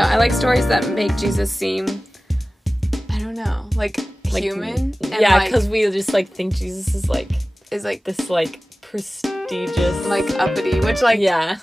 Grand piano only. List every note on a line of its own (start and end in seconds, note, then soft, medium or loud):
0.00 0.32 G3 medium
0.00 0.32 C4 medium
0.00 0.30 D4 medium
0.00 0.32 D#4 medium
0.00 0.31 A#4 medium
0.29 0.52 G#3 medium
0.29 0.52 A#3 medium
0.29 0.52 D4 medium
0.29 0.52 F4 medium
0.29 0.52 A#4 medium
0.56 1.06 G#3 medium
0.56 1.06 A#3 medium
0.56 1.07 D4 medium
0.56 1.07 F4 medium
0.56 1.07 A#4 medium
9.77 10.46 G3 medium
9.77 10.46 A#3 medium
9.77 10.46 D4 medium
9.77 10.47 D#4 medium
9.77 10.47 A#4 medium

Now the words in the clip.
I like stories that make Jesus seem, I don't know, like, Like, human. yeah, like, because we just, like, think Jesus is, like, is like this, like, prestigious. like uppity, which like yeah.